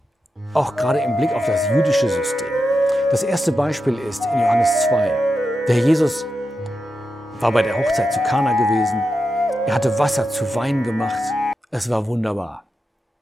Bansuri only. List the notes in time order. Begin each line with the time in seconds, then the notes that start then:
0.77 D#5
0.94 F5
1.43 D#5
1.70 C#5
2.07 B4
2.51 C5
2.67 C#5
4.20 F#5
4.28 F5
4.74 D#5
5.06 C#5
5.37 B4
5.46 A#4
5.54 B4
7.52 C#5
7.79 F5
8.13 F#5
8.35 G#5
8.76 F#5
9.12 F5
9.49 C5
9.66 C#5
10.99 F#5
11.30 G#5